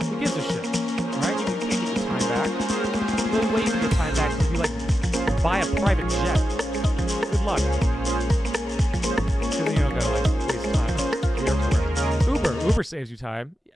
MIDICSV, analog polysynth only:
0, 0, Header, 1, 2, 480
1, 0, Start_track
1, 0, Key_signature, -5, "minor"
1, 0, Tempo, 487805
1, 10, Time_signature, 4, 2, 24, 8
1, 12569, End_track
2, 0, Start_track
2, 0, Title_t, "Analog polysynth"
2, 0, Program_c, 0, 90
2, 11, Note_on_c, 0, 68, 70
2, 12, Note_on_c, 0, 61, 78
2, 12, Note_on_c, 0, 65, 69
2, 13, Note_on_c, 0, 72, 85
2, 212, Note_off_c, 0, 61, 0
2, 212, Note_off_c, 0, 65, 0
2, 212, Note_off_c, 0, 68, 0
2, 213, Note_off_c, 0, 72, 0
2, 250, Note_on_c, 0, 65, 86
2, 250, Note_on_c, 0, 68, 87
2, 250, Note_on_c, 0, 72, 104
2, 251, Note_on_c, 0, 61, 97
2, 393, Note_off_c, 0, 61, 0
2, 393, Note_off_c, 0, 65, 0
2, 393, Note_off_c, 0, 68, 0
2, 393, Note_off_c, 0, 72, 0
2, 969, Note_on_c, 0, 61, 84
2, 969, Note_on_c, 0, 65, 80
2, 969, Note_on_c, 0, 68, 79
2, 970, Note_on_c, 0, 72, 92
2, 1171, Note_off_c, 0, 61, 0
2, 1171, Note_off_c, 0, 65, 0
2, 1171, Note_off_c, 0, 68, 0
2, 1171, Note_off_c, 0, 72, 0
2, 1207, Note_on_c, 0, 72, 108
2, 1208, Note_on_c, 0, 61, 94
2, 1208, Note_on_c, 0, 68, 88
2, 1209, Note_on_c, 0, 65, 85
2, 1352, Note_off_c, 0, 61, 0
2, 1352, Note_off_c, 0, 65, 0
2, 1352, Note_off_c, 0, 68, 0
2, 1352, Note_off_c, 0, 72, 0
2, 1928, Note_on_c, 0, 61, 84
2, 1928, Note_on_c, 0, 68, 78
2, 1929, Note_on_c, 0, 65, 75
2, 1929, Note_on_c, 0, 72, 92
2, 2130, Note_off_c, 0, 61, 0
2, 2130, Note_off_c, 0, 68, 0
2, 2131, Note_off_c, 0, 65, 0
2, 2131, Note_off_c, 0, 72, 0
2, 2166, Note_on_c, 0, 65, 91
2, 2166, Note_on_c, 0, 68, 94
2, 2167, Note_on_c, 0, 61, 100
2, 2167, Note_on_c, 0, 72, 110
2, 2311, Note_off_c, 0, 65, 0
2, 2311, Note_off_c, 0, 68, 0
2, 2311, Note_off_c, 0, 72, 0
2, 2312, Note_off_c, 0, 61, 0
2, 2407, Note_on_c, 0, 61, 89
2, 2407, Note_on_c, 0, 65, 81
2, 2407, Note_on_c, 0, 68, 81
2, 2407, Note_on_c, 0, 72, 94
2, 2610, Note_off_c, 0, 61, 0
2, 2610, Note_off_c, 0, 65, 0
2, 2610, Note_off_c, 0, 68, 0
2, 2610, Note_off_c, 0, 72, 0
2, 2646, Note_on_c, 0, 65, 91
2, 2646, Note_on_c, 0, 68, 91
2, 2646, Note_on_c, 0, 72, 107
2, 2647, Note_on_c, 0, 61, 98
2, 2791, Note_off_c, 0, 61, 0
2, 2791, Note_off_c, 0, 65, 0
2, 2791, Note_off_c, 0, 68, 0
2, 2791, Note_off_c, 0, 72, 0
2, 2887, Note_on_c, 0, 61, 92
2, 2887, Note_on_c, 0, 65, 81
2, 2887, Note_on_c, 0, 68, 84
2, 2888, Note_on_c, 0, 72, 102
2, 3090, Note_off_c, 0, 61, 0
2, 3090, Note_off_c, 0, 65, 0
2, 3090, Note_off_c, 0, 68, 0
2, 3090, Note_off_c, 0, 72, 0
2, 3129, Note_on_c, 0, 61, 90
2, 3129, Note_on_c, 0, 65, 82
2, 3129, Note_on_c, 0, 72, 99
2, 3130, Note_on_c, 0, 68, 79
2, 3331, Note_off_c, 0, 61, 0
2, 3331, Note_off_c, 0, 65, 0
2, 3331, Note_off_c, 0, 68, 0
2, 3331, Note_off_c, 0, 72, 0
2, 3369, Note_on_c, 0, 65, 82
2, 3369, Note_on_c, 0, 68, 80
2, 3369, Note_on_c, 0, 72, 98
2, 3370, Note_on_c, 0, 61, 90
2, 3571, Note_off_c, 0, 61, 0
2, 3571, Note_off_c, 0, 65, 0
2, 3571, Note_off_c, 0, 68, 0
2, 3571, Note_off_c, 0, 72, 0
2, 3611, Note_on_c, 0, 72, 101
2, 3612, Note_on_c, 0, 61, 94
2, 3612, Note_on_c, 0, 65, 83
2, 3612, Note_on_c, 0, 68, 81
2, 3812, Note_off_c, 0, 61, 0
2, 3812, Note_off_c, 0, 68, 0
2, 3812, Note_off_c, 0, 72, 0
2, 3813, Note_off_c, 0, 65, 0
2, 3852, Note_on_c, 0, 61, 86
2, 3853, Note_on_c, 0, 65, 76
2, 3853, Note_on_c, 0, 68, 77
2, 3853, Note_on_c, 0, 72, 94
2, 4053, Note_off_c, 0, 61, 0
2, 4053, Note_off_c, 0, 65, 0
2, 4053, Note_off_c, 0, 68, 0
2, 4053, Note_off_c, 0, 72, 0
2, 4090, Note_on_c, 0, 61, 100
2, 4091, Note_on_c, 0, 65, 94
2, 4091, Note_on_c, 0, 68, 92
2, 4092, Note_on_c, 0, 72, 113
2, 4233, Note_off_c, 0, 61, 0
2, 4233, Note_off_c, 0, 68, 0
2, 4234, Note_off_c, 0, 65, 0
2, 4234, Note_off_c, 0, 72, 0
2, 5049, Note_on_c, 0, 65, 90
2, 5050, Note_on_c, 0, 72, 110
2, 5051, Note_on_c, 0, 61, 99
2, 5052, Note_on_c, 0, 68, 89
2, 5158, Note_off_c, 0, 65, 0
2, 5159, Note_off_c, 0, 61, 0
2, 5159, Note_off_c, 0, 68, 0
2, 5159, Note_off_c, 0, 72, 0
2, 5193, Note_on_c, 0, 65, 79
2, 5193, Note_on_c, 0, 68, 79
2, 5194, Note_on_c, 0, 73, 94
2, 5195, Note_on_c, 0, 61, 82
2, 5747, Note_off_c, 0, 65, 0
2, 5747, Note_off_c, 0, 68, 0
2, 5747, Note_off_c, 0, 73, 0
2, 5748, Note_off_c, 0, 61, 0
2, 5768, Note_on_c, 0, 61, 91
2, 5768, Note_on_c, 0, 68, 86
2, 5769, Note_on_c, 0, 65, 89
2, 5769, Note_on_c, 0, 73, 103
2, 5985, Note_off_c, 0, 61, 0
2, 5986, Note_off_c, 0, 65, 0
2, 5986, Note_off_c, 0, 68, 0
2, 5986, Note_off_c, 0, 73, 0
2, 6008, Note_on_c, 0, 61, 98
2, 6009, Note_on_c, 0, 65, 92
2, 6009, Note_on_c, 0, 68, 91
2, 6009, Note_on_c, 0, 72, 107
2, 7666, Note_off_c, 0, 61, 0
2, 7666, Note_off_c, 0, 65, 0
2, 7666, Note_off_c, 0, 68, 0
2, 7666, Note_off_c, 0, 72, 0
2, 7691, Note_on_c, 0, 61, 84
2, 7691, Note_on_c, 0, 68, 78
2, 7691, Note_on_c, 0, 72, 96
2, 7692, Note_on_c, 0, 65, 77
2, 7892, Note_off_c, 0, 61, 0
2, 7892, Note_off_c, 0, 65, 0
2, 7892, Note_off_c, 0, 68, 0
2, 7892, Note_off_c, 0, 72, 0
2, 7930, Note_on_c, 0, 68, 94
2, 7931, Note_on_c, 0, 61, 107
2, 7931, Note_on_c, 0, 65, 94
2, 7932, Note_on_c, 0, 72, 110
2, 8073, Note_off_c, 0, 61, 0
2, 8073, Note_off_c, 0, 65, 0
2, 8073, Note_off_c, 0, 68, 0
2, 8074, Note_off_c, 0, 72, 0
2, 8887, Note_on_c, 0, 61, 102
2, 8887, Note_on_c, 0, 65, 92
2, 8887, Note_on_c, 0, 72, 111
2, 8888, Note_on_c, 0, 68, 94
2, 8997, Note_off_c, 0, 61, 0
2, 8997, Note_off_c, 0, 65, 0
2, 8997, Note_off_c, 0, 68, 0
2, 8997, Note_off_c, 0, 72, 0
2, 9030, Note_on_c, 0, 61, 84
2, 9031, Note_on_c, 0, 68, 79
2, 9032, Note_on_c, 0, 73, 92
2, 9585, Note_off_c, 0, 61, 0
2, 9586, Note_off_c, 0, 68, 0
2, 9586, Note_off_c, 0, 73, 0
2, 9607, Note_on_c, 0, 65, 88
2, 9607, Note_on_c, 0, 68, 86
2, 9607, Note_on_c, 0, 73, 104
2, 9608, Note_on_c, 0, 61, 94
2, 9825, Note_off_c, 0, 61, 0
2, 9825, Note_off_c, 0, 65, 0
2, 9825, Note_off_c, 0, 68, 0
2, 9825, Note_off_c, 0, 73, 0
2, 9845, Note_on_c, 0, 68, 89
2, 9845, Note_on_c, 0, 72, 109
2, 9846, Note_on_c, 0, 61, 100
2, 9846, Note_on_c, 0, 65, 91
2, 11504, Note_off_c, 0, 68, 0
2, 11504, Note_off_c, 0, 72, 0
2, 11505, Note_off_c, 0, 61, 0
2, 11505, Note_off_c, 0, 65, 0
2, 11527, Note_on_c, 0, 68, 77
2, 11528, Note_on_c, 0, 61, 89
2, 11528, Note_on_c, 0, 65, 80
2, 11528, Note_on_c, 0, 70, 94
2, 11730, Note_off_c, 0, 65, 0
2, 11730, Note_off_c, 0, 68, 0
2, 11730, Note_off_c, 0, 70, 0
2, 11731, Note_off_c, 0, 61, 0
2, 11769, Note_on_c, 0, 68, 98
2, 11770, Note_on_c, 0, 61, 100
2, 11770, Note_on_c, 0, 65, 94
2, 11771, Note_on_c, 0, 70, 110
2, 11912, Note_off_c, 0, 68, 0
2, 11913, Note_off_c, 0, 61, 0
2, 11913, Note_off_c, 0, 65, 0
2, 11913, Note_off_c, 0, 70, 0
2, 12569, End_track
0, 0, End_of_file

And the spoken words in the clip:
Who gives a shit? Right? You, you can't get your time back. The only way you can get time back is if you like buy a private jet. Good luck. Because then you don't gotta like waste time at the airport. Uber. Uber saves you time.